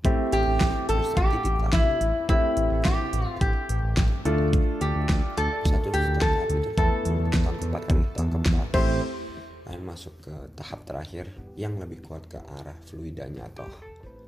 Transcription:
0.05 0.16 A1 loud
0.05 2.25 A3 medium
0.05 2.25 C4 medium
0.05 2.25 E4 medium
0.05 2.25 G4 medium
0.05 kick loud
0.05 closed hi-hat medium
0.32 0.44 A1 loud
0.32 0.88 G4 medium
0.32 closed hi-hat medium
0.47 0.58 A1 loud
0.60 0.72 A1 loud
0.60 kick loud
0.60 snare loud
0.60 closed hi-hat medium
0.89 1.00 A1 loud
0.89 1.18 A4 loud
0.89 closed hi-hat medium
1.17 1.28 A1 loud
1.17 1.69 G4 loud
1.17 kick loud
1.17 closed hi-hat medium
1.45 1.56 A1 medium
1.45 closed hi-hat medium
1.59 1.70 A1 medium
1.73 1.84 A1 loud
1.73 2.28 E4 medium
1.73 kick loud
1.73 snare loud
1.73 closed hi-hat medium
2.01 2.12 A1 medium
2.01 closed hi-hat medium
2.29 2.40 A1 loud
2.29 4.21 A3 medium
2.29 4.21 C4 medium
2.29 4.21 E4 medium
2.29 2.87 E4 medium
2.29 4.21 G4 medium
2.29 kick loud
2.29 closed hi-hat medium
2.57 2.68 A1 loud
2.57 closed hi-hat medium
2.71 2.82 A1 loud
2.85 2.97 A1 medium
2.85 3.26 G4 medium
2.85 kick loud
2.85 snare loud
2.85 closed hi-hat medium
3.13 3.24 A1 loud
3.13 closed hi-hat medium
3.26 3.37 F4 medium
3.41 3.52 A1 loud
3.41 4.21 G4 medium
3.41 kick loud
3.41 closed hi-hat medium
3.69 3.81 A1 loud
3.69 closed hi-hat medium
3.83 3.95 A1 medium
3.97 4.09 A1 loud
3.97 kick loud
3.97 snare loud
3.97 closed hi-hat medium
4.25 4.59 D2 medium
4.25 6.46 A3 medium
4.25 6.46 D4 medium
4.25 6.46 F4 medium
4.25 6.46 A4 medium
4.25 closed hi-hat medium
4.53 kick loud
4.53 closed hi-hat medium
4.81 4.93 D2 medium
4.81 5.37 G4 medium
4.81 closed hi-hat medium
4.95 5.07 D2 medium
5.09 5.21 D2 loud
5.09 kick medium
5.09 snare loud
5.09 closed hi-hat medium
5.37 5.49 D2 medium
5.37 5.95 A4 loud
5.37 closed hi-hat medium
5.65 5.77 D2 loud
5.65 kick loud
5.65 closed hi-hat medium
5.94 6.05 D2 loud
5.94 6.22 G4 medium
5.94 closed hi-hat medium
6.08 6.19 D2 medium
6.21 6.33 D2 loud
6.21 6.74 A4 loud
6.21 kick loud
6.21 snare loud
6.21 closed hi-hat medium
6.50 6.61 D2 loud
6.50 closed hi-hat medium
6.78 6.89 E2 loud
6.78 8.70 A3 medium
6.78 8.70 B3 medium
6.78 8.70 E4 medium
6.78 8.70 A4 medium
6.78 kick loud
6.78 closed hi-hat medium
7.05 7.17 E2 loud
7.05 closed hi-hat medium
7.20 7.31 E2 medium
7.33 7.45 E2 loud
7.33 kick loud
7.33 snare loud
7.33 closed hi-hat medium
7.62 7.73 E2 loud
7.62 closed hi-hat medium
7.90 8.01 E2 loud
7.90 kick loud
7.90 closed hi-hat medium
8.18 8.29 E2 loud
8.18 closed hi-hat medium
8.32 8.43 E2 loud
8.46 8.57 E2 loud
8.46 kick loud
8.46 snare loud
8.46 closed hi-hat medium
8.74 9.00 A1 medium
8.74 9.00 A3 medium
8.74 9.00 C4 medium
8.74 9.00 E4 medium
8.74 9.00 G4 medium
8.74 9.00 C5 medium
8.74 kick loud
8.74 crash medium

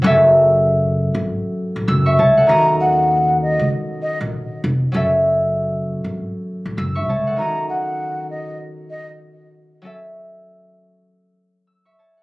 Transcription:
0.02 1.10 F#1 loud
0.02 2.54 F#3 medium
0.02 2.48 C#4 medium
0.02 2.24 A4 medium
0.06 1.85 E5 medium
1.15 1.24 G#1 medium
1.76 1.85 A1 medium
1.88 2.20 F#1 loud
1.88 2.53 E6 medium
2.06 2.53 E5 medium
2.06 3.32 C#6 medium
2.19 2.42 C#2 medium
2.19 4.11 C#5 medium
2.19 3.64 A5 medium
2.37 4.58 A4 medium
2.37 3.98 F#5 medium
2.47 3.55 D#2 loud
2.47 4.99 D#3 medium
2.47 4.93 C#4 medium
2.47 4.93 F#4 medium
2.47 2.76 A#5 loud
2.51 4.91 D#5 medium
2.80 3.37 F#5 medium
3.42 3.69 D#5 medium
3.59 3.69 C#2 medium
4.02 4.18 D#5 medium
4.21 4.30 A#1 medium
4.64 4.87 F1 medium
4.92 6.00 F#1 loud
4.92 7.44 F#3 medium
4.92 7.38 C#4 medium
4.92 7.14 A4 medium
4.96 6.75 E5 medium
6.04 6.13 G#1 medium
6.65 6.75 A1 medium
6.77 7.09 F#1 medium
6.77 7.42 E6 medium
6.95 7.42 E5 medium
6.95 8.22 C#6 medium
7.09 7.31 C#2 medium
7.09 9.01 C#5 medium
7.09 8.54 A5 medium
7.27 9.47 A4 medium
7.27 8.88 F#5 medium
7.36 9.89 D#3 medium
7.36 9.83 C#4 medium
7.36 9.83 F#4 medium
7.36 7.66 A#5 loud
7.41 9.81 D#5 medium
7.70 8.27 F#5 medium
8.30 8.58 D#5 medium
8.90 9.07 D#5 medium
9.82 12.22 F#3 medium
9.82 12.22 C#4 medium
9.82 12.04 A4 medium
9.86 11.65 E5 medium
11.67 12.22 E6 medium
11.85 12.22 E5 medium
11.85 12.22 C#6 medium
11.99 12.22 C#5 medium
11.99 12.22 A5 medium
12.17 12.22 A4 soft
12.17 12.22 F#5 medium

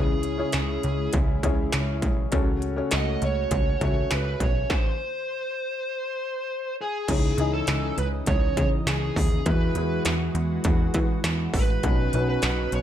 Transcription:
0.00 0.43 C#2 medium
0.00 0.80 C#3 medium
0.00 4.67 C#3 medium
0.00 2.30 G#3 medium
0.00 0.26 C#4 medium
0.00 0.27 E4 medium
0.00 2.30 E4 medium
0.00 0.27 G#4 medium
0.00 1.11 G#4 medium
0.00 0.27 C#5 medium
0.23 closed hi-hat medium
0.38 1.13 C#4 medium
0.38 1.13 E4 medium
0.38 1.13 G#4 medium
0.38 1.13 C#5 medium
0.52 0.78 C#2 medium
0.52 snare medium
0.52 closed hi-hat medium
0.83 1.09 C#2 medium
0.83 closed hi-hat medium
1.13 1.38 C#2 loud
1.13 kick medium
1.13 closed hi-hat medium
1.43 1.68 C#2 medium
1.43 2.07 C#4 medium
1.43 2.07 E4 medium
1.43 2.07 G#4 medium
1.43 2.07 C#5 medium
1.43 kick medium
1.43 closed hi-hat medium
1.72 2.04 C#2 medium
1.72 snare loud
1.72 closed hi-hat medium
2.02 2.27 B1 medium
2.02 kick medium
2.02 closed hi-hat medium
2.32 2.81 C#2 medium
2.32 3.18 C#3 medium
2.32 4.68 A3 medium
2.32 2.64 C#4 medium
2.32 2.64 F#4 medium
2.32 4.68 F#4 medium
2.32 2.64 A4 medium
2.32 2.65 C#5 medium
2.32 kick medium
2.32 closed hi-hat medium
2.62 closed hi-hat medium
2.76 3.51 C#4 medium
2.76 3.51 F#4 medium
2.76 3.51 A4 medium
2.76 3.51 C#5 medium
2.91 3.17 C#2 medium
2.91 3.24 D#5 medium
2.91 snare loud
2.91 closed hi-hat medium
3.22 3.46 C#2 medium
3.22 3.82 C#5 loud
3.22 closed hi-hat medium
3.51 3.76 C#2 medium
3.51 kick loud
3.51 closed hi-hat medium
3.81 4.06 C#2 loud
3.81 4.45 C#4 medium
3.81 4.45 F#4 medium
3.81 4.45 A4 medium
3.81 4.13 C#5 medium
3.81 4.45 E5 medium
3.81 kick medium
3.81 closed hi-hat medium
4.11 4.36 C#2 medium
4.11 4.43 B4 medium
4.11 snare loud
4.11 closed hi-hat medium
4.40 4.65 B1 medium
4.40 4.72 C#5 medium
4.40 kick medium
4.40 closed hi-hat medium
4.70 6.75 C5 medium
4.70 kick loud
4.70 snare medium
6.81 7.08 G#4 medium
7.08 7.33 C#2 medium
7.08 9.44 C#3 medium
7.08 7.94 C#3 medium
7.08 9.43 E3 medium
7.08 7.30 D#4 medium
7.08 7.30 E4 medium
7.08 7.50 G#4 medium
7.08 7.30 G#4 medium
7.08 7.31 C#5 medium
7.08 9.44 D#5 medium
7.08 kick loud
7.08 closed hi-hat medium
7.08 crash medium
7.38 7.62 C#2 medium
7.38 8.23 D#4 medium
7.38 8.23 E4 medium
7.38 8.23 D#5 medium
7.38 8.23 G#5 medium
7.38 closed hi-hat medium
7.54 7.95 A4 medium
7.67 7.92 C#2 loud
7.67 snare loud
7.67 closed hi-hat medium
7.98 8.22 C#2 medium
7.98 8.06 B4 medium
7.98 closed hi-hat medium
8.26 8.52 C#2 loud
8.26 8.55 C#5 loud
8.26 kick loud
8.26 closed hi-hat medium
8.57 8.82 C#3 loud
8.57 8.66 C#5 medium
8.57 kick medium
8.57 closed hi-hat medium
8.87 9.11 C#2 loud
8.87 9.48 G#4 medium
8.87 snare loud
8.87 closed hi-hat medium
9.16 9.41 D#2 medium
9.16 kick medium
9.16 open hi-hat medium
9.46 9.70 E2 loud
9.46 11.81 E3 medium
9.46 10.32 E3 medium
9.46 11.81 G#3 medium
9.46 9.68 E4 medium
9.46 11.81 F#4 loud
9.46 9.68 F#4 medium
9.46 9.68 G#4 medium
9.46 10.01 B4 medium
9.46 9.68 B4 medium
9.46 kick loud
9.46 closed hi-hat medium
9.75 10.00 E2 medium
9.75 10.60 E4 medium
9.75 10.60 F#4 medium
9.75 10.61 G#4 medium
9.75 10.61 B4 medium
9.75 closed hi-hat medium
10.05 10.30 E2 medium
10.05 snare medium
10.05 closed hi-hat medium
10.35 10.59 E2 medium
10.35 closed hi-hat medium
10.64 10.89 E2 loud
10.64 kick medium
10.64 closed hi-hat medium
10.94 11.19 E3 loud
10.94 kick medium
10.94 closed hi-hat medium
11.24 11.48 E2 medium
11.24 snare loud
11.24 closed hi-hat medium
11.54 11.78 A1 medium
11.54 12.28 B4 medium
11.54 kick medium
11.54 open hi-hat medium
11.83 12.08 B1 loud
11.83 12.69 B2 medium
11.83 12.82 C#3 medium
11.83 12.82 B3 medium
11.83 12.05 C#4 medium
11.83 12.05 D#4 medium
11.83 12.82 F#4 medium
11.83 12.05 F#4 medium
11.83 12.05 B4 medium
11.83 kick loud
11.83 closed hi-hat medium
12.13 12.38 B1 medium
12.13 12.82 C#4 medium
12.13 12.82 D#4 medium
12.13 12.82 F#4 medium
12.13 12.82 B4 medium
12.13 closed hi-hat medium
12.29 12.74 B4 loud
12.42 12.67 B1 loud
12.42 snare loud
12.42 closed hi-hat medium
12.72 12.82 B1 medium
12.72 12.82 C#5 loud
12.72 closed hi-hat medium

